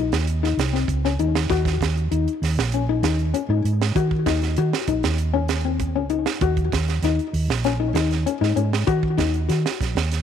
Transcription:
0.00 0.10 A#1 medium
0.00 0.13 D#4 medium
0.12 0.57 D#2 medium
0.12 snare medium
0.12 closed hi-hat soft
0.27 closed hi-hat medium
0.43 0.59 D#4 medium
0.43 snare soft
0.57 0.85 C2 medium
0.57 snare medium
0.57 closed hi-hat medium
0.73 0.89 C4 medium
0.73 snare soft
0.88 1.16 C#2 medium
0.88 kick medium
0.88 closed hi-hat medium
1.05 1.13 C#4 medium
1.05 snare soft
1.19 1.47 D#2 medium
1.19 1.35 D#4 medium
1.19 closed hi-hat medium
1.35 snare medium
1.49 1.78 D#2 loud
1.49 1.66 F#4 loud
1.49 kick medium
1.49 snare soft
1.49 closed hi-hat medium
1.65 kick medium
1.65 snare soft
1.65 closed hi-hat soft
1.81 2.09 D#2 medium
1.81 kick medium
1.81 snare medium
1.81 closed hi-hat medium
1.97 closed hi-hat soft
2.11 2.26 D#2 medium
2.11 2.27 D#4 medium
2.11 closed hi-hat medium
2.28 closed hi-hat soft
2.42 2.56 D#2 medium
2.42 snare soft
2.42 open hi-hat medium
2.58 3.01 A#1 medium
2.58 snare medium
2.72 2.82 C#4 soft
2.72 closed hi-hat medium
2.89 2.97 D#4 medium
3.03 3.32 D#2 loud
3.03 3.19 D#4 medium
3.03 snare medium
3.03 closed hi-hat medium
3.19 closed hi-hat soft
3.34 3.42 C#4 medium
3.34 closed hi-hat medium
3.49 3.63 G#2 medium
3.49 3.58 D#4 medium
3.64 3.93 G#2 medium
3.64 closed hi-hat medium
3.82 snare medium
3.95 4.24 D#3 loud
3.95 4.12 F#4 loud
3.95 kick medium
3.95 closed hi-hat medium
4.11 kick medium
4.26 4.55 D#2 medium
4.26 4.42 D#4 medium
4.26 kick medium
4.26 snare medium
4.26 closed hi-hat medium
4.42 snare soft
4.42 closed hi-hat soft
4.57 4.72 D#3 medium
4.57 4.74 F#4 medium
4.57 closed hi-hat medium
4.73 snare medium
4.88 5.02 A#1 medium
4.88 5.04 D#4 medium
4.88 kick medium
4.88 closed hi-hat medium
5.03 5.96 D#2 medium
5.03 snare medium
5.03 closed hi-hat soft
5.18 closed hi-hat medium
5.33 5.50 C#4 medium
5.48 snare medium
5.48 closed hi-hat medium
5.65 5.81 C4 medium
5.80 kick medium
5.80 closed hi-hat medium
5.95 6.25 C#2 medium
5.95 6.04 C#4 medium
6.10 6.26 D#4 medium
6.10 closed hi-hat soft
6.26 snare medium
6.41 6.70 D#2 loud
6.41 6.58 F#4 loud
6.41 kick medium
6.41 closed hi-hat medium
6.57 kick medium
6.57 closed hi-hat soft
6.72 7.01 D#2 medium
6.72 kick medium
6.72 snare medium
6.72 closed hi-hat medium
6.88 snare soft
6.88 closed hi-hat soft
7.02 7.17 D#2 medium
7.02 7.20 D#4 medium
7.02 snare soft
7.02 closed hi-hat medium
7.19 closed hi-hat soft
7.33 7.48 D#2 medium
7.33 open hi-hat medium
7.48 7.92 A#1 medium
7.48 snare medium
7.64 7.73 C#4 medium
7.64 snare soft
7.64 closed hi-hat medium
7.80 7.88 D#4 medium
7.94 8.24 D#2 loud
7.94 8.11 D#4 medium
7.94 snare medium
7.94 closed hi-hat medium
8.11 snare soft
8.11 closed hi-hat soft
8.26 8.35 C#4 medium
8.26 closed hi-hat medium
8.41 8.55 G#2 loud
8.41 8.50 D#4 medium
8.41 snare soft
8.56 8.86 G#2 medium
8.56 8.73 C#4 medium
8.56 closed hi-hat medium
8.73 snare medium
8.87 9.17 D#3 loud
8.87 9.04 F#4 loud
8.87 kick loud
8.87 closed hi-hat medium
9.03 kick medium
9.17 9.48 D#2 medium
9.17 9.34 D#4 medium
9.17 kick medium
9.17 snare medium
9.17 closed hi-hat medium
9.34 closed hi-hat soft
9.49 9.64 D#3 medium
9.49 9.65 F#4 medium
9.49 snare soft
9.49 closed hi-hat medium
9.66 snare medium
9.81 9.95 A#1 medium
9.81 kick medium
9.81 snare soft
9.81 closed hi-hat medium
9.95 10.22 D#2 medium
9.95 snare medium
9.95 closed hi-hat soft
10.12 snare soft
10.12 closed hi-hat medium

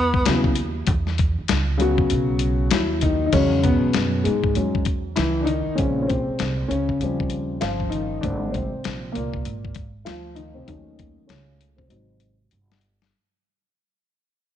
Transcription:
0.00 0.24 E2 loud
0.00 0.56 B3 loud
0.14 kick medium
0.25 0.85 D#2 medium
0.25 0.50 C#3 medium
0.25 0.50 F#3 medium
0.25 0.51 B3 medium
0.25 0.51 E4 medium
0.25 snare loud
0.25 closed hi-hat loud
0.44 kick medium
0.55 closed hi-hat medium
0.87 1.35 E2 loud
0.87 kick loud
0.87 closed hi-hat medium
1.07 snare soft
1.18 kick medium
1.18 closed hi-hat medium
1.39 muted upright bass stroke soft
1.48 2.08 C#2 medium
1.48 snare loud
1.48 closed hi-hat medium
1.78 2.66 C#3 loud
1.78 2.66 F#3 medium
1.78 2.67 B3 medium
1.78 2.68 F#4 loud
1.78 closed hi-hat medium
1.98 kick medium
2.10 2.69 B1 medium
2.10 closed hi-hat medium
2.39 closed hi-hat medium
2.71 3.30 D#2 medium
2.71 3.00 F#3 medium
2.71 3.00 E4 medium
2.71 snare loud
2.71 closed hi-hat loud
3.01 3.26 D#3 medium
3.01 3.25 D#4 medium
3.01 kick medium
3.01 closed hi-hat medium
3.26 3.32 D#4 medium
3.33 3.80 E2 loud
3.33 3.62 C#3 medium
3.33 4.21 F#3 medium
3.33 4.21 G#3 soft
3.33 4.22 C#4 medium
3.33 kick loud
3.33 closed hi-hat medium
3.33 crash medium
3.63 4.22 B2 medium
3.63 4.26 B3 medium
3.63 kick medium
3.63 closed hi-hat medium
3.84 muted upright bass stroke soft
3.93 4.24 F#2 medium
3.93 snare loud
3.93 closed hi-hat medium
4.24 4.54 G#2 medium
4.24 4.82 G#2 medium
4.24 4.54 G#3 medium
4.24 closed hi-hat medium
4.44 kick medium
4.55 5.14 E2 medium
4.55 4.83 F#3 soft
4.55 4.83 G#3 soft
4.55 4.83 C#4 soft
4.55 closed hi-hat medium
4.75 kick medium
4.85 kick medium
4.85 closed hi-hat medium
5.16 5.64 C#2 medium
5.16 5.41 E3 medium
5.16 5.42 E4 loud
5.16 snare loud
5.16 closed hi-hat medium
5.41 5.47 D4 medium
5.45 5.76 D#3 medium
5.45 5.74 D#4 medium
5.45 closed hi-hat medium
5.68 muted upright bass stroke soft
5.75 6.25 A#1 loud
5.75 6.65 A#2 soft
5.75 6.02 C#3 medium
5.75 6.66 G#3 soft
5.75 6.05 C4 medium
5.75 6.00 C#4 medium
5.75 kick loud
5.75 closed hi-hat medium
6.02 6.08 C#4 medium
6.07 6.67 C3 medium
6.07 6.71 C4 medium
6.07 kick medium
6.07 closed hi-hat medium
6.28 muted upright bass stroke soft
6.39 6.69 C2 loud
6.39 snare loud
6.39 closed hi-hat medium
6.68 6.99 C#2 medium
6.68 7.00 C#3 medium
6.68 7.26 C#4 medium
6.68 closed hi-hat medium
6.89 kick medium
7.01 7.59 D#2 medium
7.01 8.19 C#3 medium
7.01 7.61 F3 soft
7.01 8.20 G3 medium
7.01 8.20 C4 medium
7.01 closed hi-hat medium
7.20 kick medium
7.30 closed hi-hat medium
7.61 8.20 G1 medium
7.61 7.91 F3 medium
7.61 7.93 F4 medium
7.61 snare loud
7.61 closed hi-hat medium
7.80 kick medium
7.90 8.21 D#3 medium
7.90 8.22 D#4 medium
7.90 closed hi-hat medium
8.21 8.70 G#1 loud
8.21 8.52 D3 medium
8.21 8.66 G3 soft
8.21 8.67 A#3 soft
8.21 8.49 C4 medium
8.21 8.53 D4 medium
8.21 kick loud
8.21 closed hi-hat medium
8.51 9.09 C4 medium
8.51 closed hi-hat medium
8.55 9.11 C3 medium
8.55 kick medium
8.74 muted upright bass stroke soft
8.84 9.14 A#1 medium
8.84 snare loud
8.84 closed hi-hat medium
9.12 9.44 C2 medium
9.12 9.72 A#2 medium
9.12 9.70 A#3 medium
9.12 closed hi-hat medium
9.34 kick medium
9.45 10.04 G#1 medium
9.45 closed hi-hat medium
9.65 kick medium
9.75 kick medium
9.75 closed hi-hat medium
10.05 10.65 D2 medium
10.05 10.36 F3 medium
10.05 10.37 F4 medium
10.05 snare loud
10.05 closed hi-hat medium
10.35 10.55 D#3 medium
10.35 10.55 D#4 medium
10.35 closed hi-hat medium
10.54 10.67 C3 medium
10.54 10.67 C4 medium
10.66 11.15 D#2 loud
10.66 11.25 D#3 medium
10.66 11.86 F#3 soft
10.66 11.86 A3 soft
10.66 11.26 C#4 medium
10.66 11.30 D#4 medium
10.66 kick medium
10.66 closed hi-hat medium
10.99 kick medium
10.99 closed hi-hat medium
11.18 muted upright bass stroke soft
11.27 11.87 C#2 medium
11.27 11.75 C#3 medium
11.27 11.74 C#4 medium
11.27 snare loud
11.27 closed hi-hat medium
11.61 closed hi-hat medium
11.77 12.78 C3 medium
11.77 11.88 C4 medium
11.77 kick medium
11.89 12.48 G#1 medium
11.89 12.33 F#3 medium
11.89 12.33 C4 medium
11.89 12.33 D#4 medium
11.89 closed hi-hat medium
12.20 closed hi-hat medium
12.51 13.10 G1 medium
12.51 closed hi-hat medium
12.72 snare medium
12.81 closed hi-hat medium
13.02 snare medium

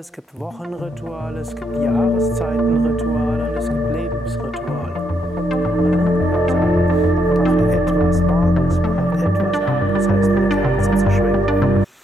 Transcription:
0.37 4.79 A#1 medium
0.37 0.50 A#2 medium
0.37 4.77 A#3 medium
0.37 4.77 A4 medium
0.37 11.85 D5 medium
0.37 4.77 D5 medium
0.51 0.60 A#3 medium
0.65 0.78 F4 medium
0.78 0.84 D3 medium
0.92 1.02 A#2 medium
1.06 1.12 A#3 medium
1.20 1.26 A#2 medium
1.34 1.47 A#2 medium
1.48 1.57 A#3 medium
1.62 1.75 F4 medium
1.76 1.81 D3 medium
1.90 1.99 A#2 medium
2.03 2.09 A#3 medium
2.17 2.23 A#2 medium
2.31 2.44 A#2 medium
2.45 2.55 A#3 medium
2.59 2.72 F4 medium
2.73 2.79 D3 medium
2.87 2.96 A#2 medium
3.01 3.06 A#3 medium
3.15 3.20 A#2 medium
3.29 3.42 A#2 medium
3.42 3.52 A#3 medium
3.56 3.69 F4 medium
3.70 3.76 D3 medium
3.84 3.94 A#2 medium
3.98 4.04 A#3 medium
4.12 4.18 A#2 medium
4.26 4.39 A#2 medium
4.40 4.49 A#3 medium
4.54 4.67 F4 medium
4.67 4.73 D3 medium
4.81 9.23 F1 medium
4.81 4.91 F2 medium
4.81 9.22 F3 medium
4.81 9.22 D#4 medium
4.81 9.22 A4 medium
4.95 5.01 F3 medium
5.09 5.15 F2 medium
5.23 5.36 F2 medium
5.37 5.46 F3 medium
5.51 5.64 C4 loud
5.65 5.70 A2 medium
5.79 5.88 F2 medium
5.93 5.98 F3 medium
6.06 6.12 F2 medium
6.20 6.33 F2 medium
6.34 6.44 F3 medium
6.48 6.61 C4 medium
6.62 6.68 A2 loud
6.76 6.85 F2 medium
6.90 6.95 F3 medium
7.04 7.09 F2 medium
7.17 7.31 F2 medium
7.31 7.41 F3 medium
7.45 7.58 C4 medium
7.59 7.65 A2 medium
7.73 7.83 F2 medium
7.87 7.93 F3 medium
8.01 8.06 F2 loud
8.15 8.28 F2 medium
8.29 8.38 F3 medium
8.42 8.56 F2 medium
8.56 8.66 C3 medium
8.70 8.80 F2 medium
8.84 8.97 A3 medium
8.98 9.04 C3 medium
9.12 9.21 D#3 medium
9.26 11.85 G1 medium
9.26 9.39 G2 medium
9.26 11.85 G3 medium
9.26 11.85 F4 medium
9.26 11.85 A#4 medium
9.40 9.49 G3 medium
9.53 9.67 D4 medium
9.67 9.73 C3 medium
9.81 9.91 G2 medium
9.95 10.01 G3 medium
10.09 10.15 G2 medium
10.23 10.36 G2 medium
10.37 10.46 G3 medium
10.51 10.64 D4 medium
10.65 10.70 C3 medium
10.78 10.88 G2 medium
10.92 10.98 G3 medium
11.06 11.12 G2 medium
11.20 11.33 G2 medium
11.34 11.44 G3 medium
11.48 11.61 D4 medium
11.62 11.68 C3 medium
11.76 11.85 G2 medium

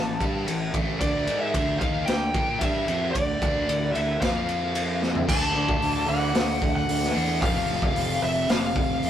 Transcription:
0.00 0.19 A1 medium
0.00 0.15 A2 medium
0.00 0.15 E3 medium
0.00 0.72 A5 medium
0.20 0.45 G2 medium
0.20 0.46 G3 medium
0.20 0.47 D4 medium
0.20 0.47 G4 loud
0.20 kick medium
0.20 ride medium
0.47 0.72 A1 medium
0.47 0.68 A2 medium
0.47 0.69 E3 medium
0.47 ride medium
0.74 0.99 A1 medium
0.74 1.00 A2 medium
0.74 1.00 E3 medium
0.74 1.00 A3 medium
0.74 kick medium
0.74 ride medium
1.00 1.26 D2 medium
1.00 1.26 D3 medium
1.00 1.27 A3 medium
1.00 1.27 D4 medium
1.00 1.40 D5 medium
1.00 kick loud
1.00 ride medium
1.27 1.52 G#2 medium
1.27 1.53 G#3 medium
1.27 1.53 D#4 medium
1.27 1.54 G#4 loud
1.27 ride medium
1.40 1.78 E5 medium
1.54 1.79 D2 medium
1.54 1.80 D3 medium
1.54 1.80 A3 medium
1.54 1.80 D4 medium
1.54 kick loud
1.54 ride medium
1.79 2.06 D#2 medium
1.79 2.07 D#3 medium
1.79 2.07 A#3 loud
1.79 2.07 D#4 loud
1.79 2.05 F5 medium
1.79 kick medium
1.79 ride medium
2.06 2.33 D2 medium
2.06 2.29 D3 medium
2.06 2.29 A3 medium
2.06 2.62 G5 loud
2.06 snare loud
2.06 ride medium
2.34 2.59 A#2 medium
2.34 2.60 A#3 medium
2.34 2.60 F4 medium
2.34 2.61 A#4 medium
2.34 kick medium
2.34 ride medium
2.59 2.86 G2 medium
2.59 2.87 G3 medium
2.59 2.87 D4 medium
2.59 2.88 G4 medium
2.59 3.11 E5 medium
2.59 kick loud
2.59 ride medium
2.88 3.12 F2 medium
2.88 3.14 F3 medium
2.88 3.14 C4 medium
2.88 3.14 F4 medium
2.88 ride medium
3.11 3.40 D2 medium
3.11 3.36 D3 medium
3.11 3.36 A3 medium
3.11 3.92 D5 medium
3.11 kick medium
3.11 ride medium
3.41 3.66 D2 medium
3.41 3.67 D3 loud
3.41 3.68 A3 medium
3.41 3.68 D4 medium
3.41 kick loud
3.41 ride medium
3.68 3.93 D2 medium
3.68 3.90 D3 medium
3.68 3.90 A3 medium
3.68 ride medium
3.92 4.20 D2 medium
3.92 4.16 D3 medium
3.92 4.16 A3 medium
3.92 4.21 E5 medium
3.92 ride medium
4.21 5.24 F2 medium
4.21 5.27 F3 loud
4.21 5.28 C4 medium
4.21 5.28 F4 medium
4.21 4.97 F5 medium
4.21 kick medium
4.21 snare loud
4.21 ride medium
4.49 ride medium
4.75 ride medium
5.03 snare medium
5.15 floor tom medium
5.28 5.51 D2 loud
5.28 7.14 D3 medium
5.28 7.16 A3 loud
5.28 7.13 D4 medium
5.28 6.08 A5 loud
5.28 kick loud
5.28 crash loud
5.55 5.78 D2 medium
5.69 kick medium
5.81 6.04 D2 medium
5.81 open hi-hat medium
6.09 6.32 D2 medium
6.09 6.74 F#5 loud
6.35 6.59 D2 medium
6.35 snare loud
6.35 open hi-hat medium
6.62 6.85 D2 medium
6.62 kick medium
6.76 7.38 F#5 loud
6.89 7.12 D2 medium
6.89 open hi-hat medium
7.03 snare soft
7.14 7.39 E2 medium
7.14 7.42 D3 medium
7.14 7.44 A3 medium
7.14 7.40 D4 medium
7.41 7.65 F1 loud
7.41 9.09 F2 medium
7.41 9.09 C3 loud
7.41 9.09 F3 loud
7.41 8.23 F5 medium
7.41 kick loud
7.41 open hi-hat medium
7.70 7.93 F1 medium
7.82 kick medium
7.96 8.19 F1 medium
7.96 open hi-hat medium
8.23 8.46 F1 medium
8.23 8.50 E5 medium
8.49 8.72 F1 medium
8.49 9.09 F5 medium
8.49 snare loud
8.49 open hi-hat medium
8.76 8.99 F1 medium
8.76 kick medium
9.03 9.09 F1 loud
9.03 open hi-hat medium

